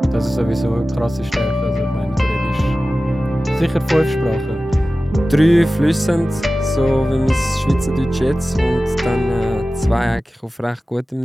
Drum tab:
HH |x-xx-x|x-xx-x|x-xx-x|x-xx-x|
CP |---x--|---x--|---x--|---x--|
BD |o----o|o----o|o----o|o-o--o|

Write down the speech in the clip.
Das ist sowieso eine krasse Stärke. Also ich meine, du redest sicher fünf Sprachen. drei flüssend, so wie mein Schweizerdeutsch jetzt, und dann äh, zwei eigentlich auf recht gutem